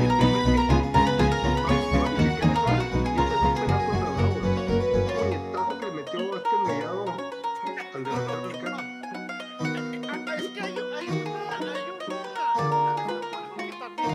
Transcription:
Already playing: B2 B3
0.09 A#4 A#5
0.21 B1 B2 B3 D#4 F#4 B4 B5
0.33 D#4
0.45 B1 B2 B3 D#4
0.57 A#4 A#5
0.69 C#2 C#3 B3 F4 G#4 G#5
0.83 F4
0.94 C#2 C#3 B3 F4 G#4 A#4 A#5
1.07 B3 B4 B5
1.19 C#2 C#3 B3 F4 G#4 G#5
1.32 G#4 A#4 A#5
1.43 C#2 C#3 B3 F4
1.57 B4 B5
1.68 C#2 C#3 B3 F4 C#5 C#6
1.82 G#4
1.92 C#2 C#3 B3 F4
2.06 B4 B5
2.17 D#2 D#3 A#3 D#4 F#4 F#5
2.30 F#4
2.42 D#2 D#3 A#3 D#4 G#4 G#5
2.54 A#3 A#4 A#5
2.66 B1 B2 G#3 D#4 F4 F5
2.79 D#4 F#4 F#5
2.91 B1 B2 G#3 B3 D#4
3.04 G#3 G#4 G#5
3.15 C#2 C#3 B3 F4 A#4 A#5
3.29 G#4
3.42 C#2 C#3 B3 F4
3.55 B3 G#4 G#5
3.67 F#1 F#2 A#3 F#4 G#4 G#5
3.80 A#4
3.92 F#1 F#2 A#3 F#4
4.06 C#4
4.17 F#1 F#2 A#3 F#4 A#4 F#5
4.31 F#4
4.42 F#1 F#2 A#3 C#4 B4
4.56 A#3 C#5
4.68 F#1 F#2 A#3 A#4
4.81 F#4 B4
4.93 F#1 F#2 A#3 C#4
5.06 A#3 F4 C#5
5.14 A#3 C#4 F#4
5.18 F#2 F#4
5.31 G#4
5.57 A#4
5.69 A#3 C#4 B4 F#5
5.82 C#5
6.07 D#5
6.18 A#3 C#4 C#5 F#5
6.32 B4
6.45 A#4
6.65 A#2 C#4 F#4
6.69 C#5
6.81 B4
7.06 A#4
7.17 F#3 C#4 C#5 F#5
7.32 B4
7.44 A#4
7.66 F#3 C#4 G#4 F#5
7.80 F#4
8.05 A#4
8.11 B3 D#4 F#4
8.15 B2 B4
8.28 C#5
8.54 D#5
8.64 F#3 D#4 F5 B5
8.78 F#5
9.03 G#5
9.14 F#3 D#4 F#5 B5
9.29 F5
9.40 D#5
9.59 D#3 B3 D#4 F#4
9.64 D#3 F#5
9.77 F5
10.03 D#5
10.12 F#3 D#4 F#5 B5
10.27 F5
10.39 D#5
10.61 F#3 D#4 C#5 B5
10.76 B4
11.01 F4
11.07 D#3 A#3 D#4 F#4
11.11 D#3 F#4
11.26 G#4
11.51 A#4
11.59 F#3 D#4 B4 A#5
11.75 C#5
12.00 D#5
12.10 F#3 D#4 C#5 A#5
12.24 B4
12.35 A#4
12.55 A#3 F4 G#4 D5
12.59 D3
12.72 A#4
12.97 G#4
13.08 G#3 F4 B4 A#5
13.22 A#4
13.33 G#4
13.57 G#3 F4 F#4 A#5
13.72 F4
13.98 D#4
14.03 A#3 D#4 F#4
14.07 D#3 F#3 D#4 F4 A#5

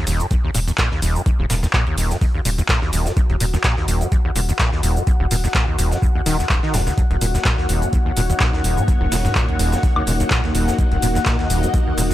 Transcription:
0.07 D#1 D#2, closed hi-hat, open hi-hat, shaker
0.12 F#5
0.20 F#2, closed hi-hat, shaker
0.31 D#2, kick, closed hi-hat, shaker
0.44 D#2
0.55 D#1 A#2, closed hi-hat, open hi-hat, shaker
0.68 D#2, closed hi-hat, shaker
0.78 A#2, kick, snare, clap, closed hi-hat, shaker
0.91 D#2, snare
1.02 D#1 D#2, closed hi-hat, open hi-hat, shaker
1.15 F#2, shaker
1.26 D#2, kick, closed hi-hat, shaker
1.39 D#1 D#2
1.50 D#1 A#2, snare, closed hi-hat, open hi-hat, shaker
1.63 D#2, snare, shaker
1.73 A#2, kick, clap, closed hi-hat, shaker
1.87 D#2, closed hi-hat
1.98 D#1 D#2, closed hi-hat, open hi-hat, shaker
2.11 F#2, snare, shaker
2.21 D#2, kick, open hi-hat, shaker
2.35 D#2
2.45 D#1 A#2, closed hi-hat, open hi-hat, shaker
2.58 D#2, closed hi-hat, shaker
2.69 A#2, kick, snare, clap, closed hi-hat, shaker
2.82 D#2, snare
2.93 D#1 D#2, closed hi-hat, open hi-hat, shaker
3.06 F#2, snare, shaker
3.17 D#2, kick, closed hi-hat, shaker
3.30 D#1 D#2, closed hi-hat
3.40 D#1 A#2, closed hi-hat, open hi-hat, shaker
3.54 D#2, snare, shaker
3.64 A#2, kick, snare, clap, closed hi-hat, shaker
3.77 D#2, snare
3.88 D#1 D#2, closed hi-hat, open hi-hat, shaker
4.01 F#2, closed hi-hat, shaker
4.12 D#2, kick, closed hi-hat, shaker
4.25 D#2
4.36 D#1 A#2, closed hi-hat, open hi-hat, shaker
4.49 D#2, closed hi-hat, shaker
4.59 A#2, kick, snare, clap, closed hi-hat, shaker
4.72 D#2, snare
4.83 D#1 D#2, closed hi-hat, open hi-hat, shaker
4.96 F#2, shaker
5.07 D#2, kick, closed hi-hat, shaker
5.20 D#1 D#2
5.31 D#1 A#2, closed hi-hat, open hi-hat, shaker
5.44 D#2, snare, shaker
5.54 A#2, kick, snare, clap, closed hi-hat, shaker
5.68 D#2
5.78 D#1 D#2, closed hi-hat, open hi-hat, shaker
5.92 F#2, snare, shaker
6.02 D#2, kick, shaker
6.15 D#2
6.26 D#1 D#3, closed hi-hat, open hi-hat, shaker
6.39 D#2, snare, shaker
6.49 D#1, kick, clap, closed hi-hat, shaker
6.63 D#3, snare
6.74 D#1 D#2, snare, closed hi-hat, open hi-hat, shaker
6.87 C#2, snare, shaker
6.98 D#2 A#3 D#4 F#4 C#5, kick, closed hi-hat, shaker
7.11 D#1 D#2, closed hi-hat
7.21 D#1 A#2, closed hi-hat, open hi-hat, shaker
7.34 D#2, snare, shaker
7.45 A#2, kick, snare, clap, closed hi-hat, shaker
7.58 D#2, snare
7.69 D#1 D#2, closed hi-hat, open hi-hat, shaker
7.82 F#2, closed hi-hat, shaker
7.93 D#2, kick, closed hi-hat, shaker
8.06 D#2
8.17 D#1 A#2, closed hi-hat, open hi-hat, shaker
8.30 D#2, closed hi-hat, shaker
8.40 A#2, kick, snare, clap, closed hi-hat, shaker
8.53 D#2, snare
8.64 D#1 D#2, closed hi-hat, open hi-hat, shaker
8.77 F#2, mid tom, shaker
8.88 D#2, kick, closed hi-hat, shaker
9.01 D#1 D#2
9.12 D#1 A#2, snare, closed hi-hat, open hi-hat, shaker
9.25 D#2, snare, mid tom, shaker
9.35 A#2, kick, clap, closed hi-hat, shaker
9.49 D#2, closed hi-hat
9.59 D#1 D#2, closed hi-hat, open hi-hat, shaker
9.72 F#2, snare, shaker
9.83 D#2, kick, open hi-hat, shaker
9.96 D#2, high woodblock
10.07 D#1 A#2, closed hi-hat, open hi-hat, shaker
10.20 D#2, closed hi-hat, shaker
10.30 A#2, kick, snare, clap, closed hi-hat, shaker
10.44 D#2, snare
10.55 D#1 D#2, closed hi-hat, open hi-hat, shaker
10.68 F#2, snare, shaker
10.79 D#2 D#5, kick, closed hi-hat, shaker
10.92 D#1 D#2, closed hi-hat
11.02 D#1 A#2, closed hi-hat, open hi-hat, shaker
11.15 D#2, snare, shaker
11.26 A#2, kick, snare, clap, closed hi-hat, shaker
11.39 D#2, snare
11.50 D#1 D#2, closed hi-hat, open hi-hat, shaker
11.63 F#2, closed hi-hat, shaker
11.74 D#2, kick, closed hi-hat, shaker
11.87 D#2
11.98 D#1 A#2, closed hi-hat, open hi-hat, shaker
12.11 D#2, closed hi-hat

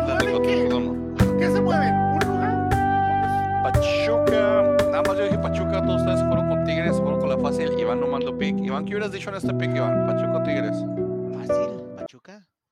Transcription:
Already playing: E1 E2 B3 E4 G4 E5
0.19 B3 E4 G4 B4, cajon slap
0.70 cajon slap
0.94 cajon slap
1.20 G1 G2 B4, cajon bass
1.69 G5, cajon slap
2.20 B3 D4 G4 F#5, cajon slap
2.71 G5, cajon bass
3.22 cajon slap
3.74 D5, cajon bass
4.01 cajon slap
4.26 B3 D4 G4, cajon slap
4.79 cajon slap
5.05 cajon slap
5.31 E2 E5
5.83 B2
6.33 E3
6.85 G3 C5
7.38 B3 B4
8.40 G3
9.43 B2 E5
9.94 F#3
10.46 D4
10.97 F#4
11.49 B4 D5
12.00 E5

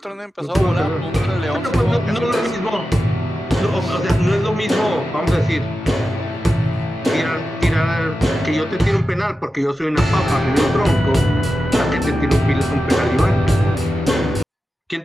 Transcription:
0.55 E2 B2 E3 G3 B3 E4, kick, closed hi-hat
1.14 E2 B2 E3 G3 B3 E4, kick, cross-stick, closed hi-hat
1.42 E2 B2 E3 G3 B3 E4
1.72 E2 B2 E3 G3 B3 E4, kick, closed hi-hat
2.32 E2 B2 E3 G3 B3 E4, cross-stick, closed hi-hat
2.61 E2 B2 E3 G3 B3 E4
2.91 E2 B2 E3 G3 B3 E4, kick, closed hi-hat
3.50 E2 B2 E3 G3 B3 E4, kick, snare, closed hi-hat
3.79 E2 B2 E3 G3 B3 E4
4.08 E2 B2 E3 G3 B3 E4, kick, closed hi-hat
4.25 snare
4.68 E2 B2 E3 G3 B3 E4, snare, closed hi-hat
4.98 E2 B2 E3 G3 B3 E4
5.27 A2 E3 A3 C#4 E4, kick, closed hi-hat
5.86 A2 E3 A3 C#4 E4, kick, snare, closed hi-hat
6.15 A2 E3 A3 C#4 E4
6.45 A2 E3 A3 C#4 E4, kick, closed hi-hat
7.04 A2 E3 A3 C#4 E4, snare, closed hi-hat
7.33 A2 E3 A3 C#4 E4
7.61 A2 E3 A3 C#4 E4, kick, closed hi-hat
8.20 A2 E3 A3 C#4 E4, kick, snare, closed hi-hat
8.49 A2 E3 A3 C#4 E4
8.80 kick, crash
9.96 E1 E2 B2 E3 G3 B3 E4 A4, kick, crash
10.26 E1 G4, closed hi-hat
10.56 E1, snare, closed hi-hat
10.85 B1 E3 G3 B3 E4 B4, kick, closed hi-hat
11.14 D2 B4, kick, closed hi-hat
11.43 E1, closed hi-hat
11.72 B1 A4, snare, closed hi-hat
12.02 D2 G4, closed hi-hat
12.30 E1 E2 B2 E3 G3 B3 E4, kick, closed hi-hat
12.60 E1, closed hi-hat
12.89 E2 B4 D5, snare, closed hi-hat
13.18 E1 E3 G3 B3 E4 B4 D5, kick, closed hi-hat
13.48 G1 B4 D5, kick, closed hi-hat
13.76 E2 G4 B4, closed hi-hat
14.05 D2 B4, snare, closed hi-hat
14.35 G#1, closed hi-hat

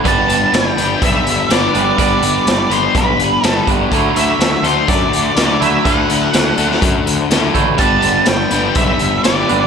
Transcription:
0.04 G1 G2 D3 G3 B3 D4 B4, kick, closed hi-hat
0.08 A5
0.28 G1, closed hi-hat
0.53 G1 G5, snare, closed hi-hat
0.77 G1 G3 B3 D4 B4, closed hi-hat
1.02 B1 E5, kick, closed hi-hat
1.27 G1, closed hi-hat
1.49 G1 G3 B3 D4 B4 D5, snare, closed hi-hat
1.73 G1 G2 D3 G3 B3 D4, closed hi-hat
1.97 G1 G2 D3 G3 B3 D4 D5, kick, closed hi-hat
2.01 B4
2.22 G1, closed hi-hat
2.47 G1, snare, closed hi-hat
2.69 G1 G3 B3 D4 B4 C5, closed hi-hat
2.95 B1 B4, kick, closed hi-hat
3.19 G1, closed hi-hat
3.43 G1 G3 B3 D4 A4 B4, snare, closed hi-hat
3.67 G1 G2 D3 G3 B3 D4, kick, closed hi-hat
3.91 D2 D3 F#3 A3 D4 E4 F#4 A4, kick, closed hi-hat
4.15 D2 E5, closed hi-hat
4.38 D2, snare, closed hi-hat
4.63 D2 D4 F#4 A4 C5, closed hi-hat
4.67 D3
4.88 F#2 D5, kick, closed hi-hat
5.11 D2, closed hi-hat
5.36 D2 D3 D4 F#4 A4, snare, closed hi-hat
5.60 D2 D3 F#3 A3 E4 E5, closed hi-hat
5.83 D2 D3 F#3 A3 D4 E4 F#4 F#5, kick, closed hi-hat
5.87 A4
6.10 D2, closed hi-hat
6.34 D2, snare, closed hi-hat
6.58 D2 D3 D4 F#4 A4, closed hi-hat
6.72 snare
6.82 F#2, kick, closed hi-hat
7.06 D2, closed hi-hat
7.30 D2 D3 D4 F#4 A4, snare, closed hi-hat
7.54 A1 D3 F#3 A3 E4, kick, closed hi-hat
7.78 G1 G2 D3 G3 B3 D4 B4 A5, kick, closed hi-hat
8.02 G1, closed hi-hat
8.26 G1 G5, snare, closed hi-hat
8.51 G1 G3 B3 D4 B4, closed hi-hat
8.75 B1 E5, kick, closed hi-hat
8.99 G1, closed hi-hat
9.23 G1 G3 B3 D4 B4 D5, snare, closed hi-hat
9.48 G1 G2 D3 G3 B3 D4, closed hi-hat

